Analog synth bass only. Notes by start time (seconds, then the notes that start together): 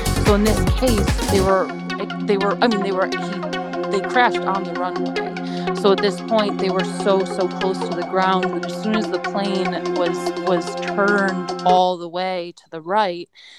0.06 F#1
0.16 F#1
0.47 F#1
0.57 F#1
0.88 F#1
0.98 C#2
1.28 F#2
1.39 C#2